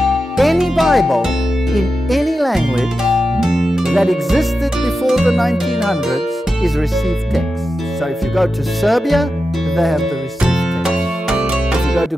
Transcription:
Already playing: upright bass C2, steel-string acoustic guitar C3 D#4 F4 A4, bouzouki G4
0.37 upright bass F1, steel-string acoustic guitar F3, bouzouki A4
0.60 bouzouki F4
0.80 steel-string acoustic guitar D#4 F4 A4, bouzouki G4
1.24 upright bass C2, steel-string acoustic guitar C3, bouzouki A4
1.67 steel-string acoustic guitar D#4 F4 A4
2.11 steel-string acoustic guitar D#4 F4 A4
2.55 upright bass A#1, steel-string acoustic guitar A#3, bouzouki F4
2.78 bouzouki F4
2.91 bouzouki A4
2.98 steel-string acoustic guitar F4 D5, bouzouki G4
3.42 upright bass F2, steel-string acoustic guitar F3, bouzouki A4
3.78 bouzouki D5
3.85 steel-string acoustic guitar D4 F4 A#4, bouzouki C#5
4.29 upright bass A#1, steel-string acoustic guitar A#3, bouzouki C#5
4.72 steel-string acoustic guitar D4 F4 A#4, bouzouki D5
5.09 bouzouki D5
5.16 upright bass F2, steel-string acoustic guitar F3, bouzouki C#5
5.60 steel-string acoustic guitar F4 A#4 D5, bouzouki A#4
5.82 bouzouki D5
6.03 steel-string acoustic guitar F4 A#4 D5, bouzouki A#4
6.47 upright bass A1, steel-string acoustic guitar A3, bouzouki A4
6.91 steel-string acoustic guitar E4 A4 C#5
7.34 upright bass E2, steel-string acoustic guitar E3
7.79 steel-string acoustic guitar E4 A4 C#5
8.22 upright bass A1, steel-string acoustic guitar A3
8.66 steel-string acoustic guitar E4 A4 C#5
9.10 upright bass E2, steel-string acoustic guitar E3
9.54 steel-string acoustic guitar E4 A4 C#5
9.98 steel-string acoustic guitar E4 A4 C#5
10.40 upright bass F2, bouzouki F3 A4, steel-string acoustic guitar F3, darbuka dum
10.84 bouzouki A3 C#5, steel-string acoustic guitar F4 A4, darbuka tek
11.28 upright bass C2, steel-string acoustic guitar C3, bouzouki A3 D5, darbuka tek
11.49 bouzouki A3 C#5, darbuka tek
11.71 bouzouki F3 A4, steel-string acoustic guitar F4 C5, darbuka tek

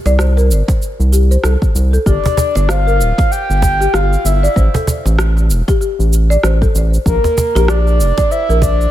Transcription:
0.06 analog synth bass C2, marimba D5, cajon slap, shaker
0.19 marimba C5, cross-stick, shaker
0.37 marimba A#4, cajon slap, shaker
0.50 analog synth bass G1, shaker
0.68 kick, cajon slap, shaker
0.82 shaker
1.00 analog synth bass C2, shaker
1.13 marimba G4, shaker
1.31 marimba C5, shaker
1.44 analog synth bass C2, marimba A4, cross-stick, shaker
1.62 kick, shaker
1.75 analog synth bass C2, shaker
1.93 marimba A4, shaker
2.06 analog synth bass G1, marimba G4, soft synth lead D5, kick, shaker
2.24 cajon bass, cajon slap, shaker
2.37 cajon bass, shaker
2.55 analog synth bass G1, marimba D5, cajon slap, shaker
2.69 marimba C5, soft synth lead F5, cross-stick, shaker
2.87 marimba A#4, shaker
3.00 analog synth bass D1, shaker
3.18 kick, cajon slap, shaker
3.31 soft synth lead G5, shaker
3.50 analog synth bass G1, shaker
3.62 cajon bass, kick, shaker
3.81 marimba G4, shaker
3.93 analog synth bass G1, marimba G4, soft synth lead F5, cross-stick, shaker
4.13 shaker
4.25 analog synth bass G1, soft synth lead E5, shaker
4.43 marimba D5, shaker
4.56 analog synth bass A1, marimba C5, kick, shaker
4.74 marimba A4, cajon bass, cajon slap, shaker
4.87 cajon bass, shaker
5.05 analog synth bass A1, cajon slap, shaker
5.19 cross-stick, shaker
5.37 cajon slap, shaker
5.50 analog synth bass E1, shaker
5.68 marimba G4, kick, cajon slap, shaker
5.81 marimba G4, shaker
5.99 analog synth bass A1, shaker
6.13 shaker
6.30 marimba D5, shaker
6.43 analog synth bass A1, marimba C5, cross-stick, shaker
6.62 marimba A4, kick, shaker
6.75 analog synth bass A1, shaker
6.94 shaker
7.06 analog synth bass A#1, soft synth lead A#4, kick, shaker
7.24 cajon bass, cajon slap, shaker
7.38 cajon bass, shaker
7.55 analog synth bass A#1, marimba G4, cajon slap, shaker
7.68 marimba G4, soft synth lead D5, cross-stick, shaker
7.87 shaker
8.00 analog synth bass F1, shaker
8.18 marimba D5, kick, cajon slap, shaker
8.31 marimba C5, soft synth lead E5, shaker
8.49 analog synth bass A#1, marimba A#4, shaker
8.62 soft synth lead D5, cajon bass, kick, shaker
8.81 shaker

